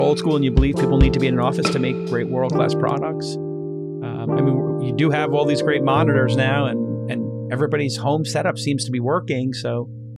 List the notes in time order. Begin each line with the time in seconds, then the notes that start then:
Already playing: F3 E4 G4 A4
0.30 closed hi-hat
0.57 kick
0.74 F3 E4 G4, closed hi-hat
0.79 A4
1.01 kick, cross-stick
1.19 closed hi-hat
1.62 cross-stick, closed hi-hat
2.07 closed hi-hat
2.50 D#3 D4 F4
2.55 G4
4.27 D#3 D4 F4
4.32 G4
5.18 D4 A#4
5.43 F4 D5
5.61 D#4 C5
5.88 D4 A#4
5.96 A#2
6.02 A3
6.09 D4
6.15 C5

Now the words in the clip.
old school and you believe people need to be in an office to make great world class products? Um, I mean, you do have all these great monitors now, and and everybody's home setup seems to be working. So,